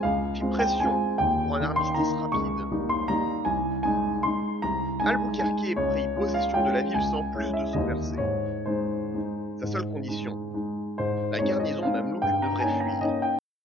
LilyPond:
<<
  \new Staff \with { instrumentName = "Grand piano" } { \time 3/4 \key aes \major \tempo 4 = 152 f''4. g''8 aes''4 | g''4. c'''8 bes''4 | des'''4. c'''8 bes''4 | aes''4 aes''4 c'''4 |
bes''4 aes''4 aes''8 r8 | des''4. f''8 g''4 | aes''4. fes''8 ees''4 | des''4 c''2~ |
c''2 r4 | c''4 des''8 ees''8 f''4 | g''8 bes''8 aes''8 bes''8 ees''8 g''8 | }
  \new Staff \with { instrumentName = "Grand piano" } { \time 3/4 \key aes \major des,4 <aes c' f'>4 <aes c' f'>4 | ees,4 <ees bes ees'>4 <ees bes ees'>4 | des,4 <g bes ees'>4 <g bes ees'>4 | c,4 <aes ees'>4 <aes ees'>4 |
c,4 <aes ees'>4 <aes ees'>4 | des,4 <aes des' f'>4 <aes des' f'>4 | des,4 <aes des' fes'>4 <ees, g bes ees'>4 | aes,4 <aes ees'>4 <aes ees'>4 |
aes,4 <aes ees'>4 <aes ees'>4 | aes,4 <aes c' ees'>4 <aes c' ees'>4 | g,4 <bes des' ees'>4 <bes des' ees'>4 | }
>>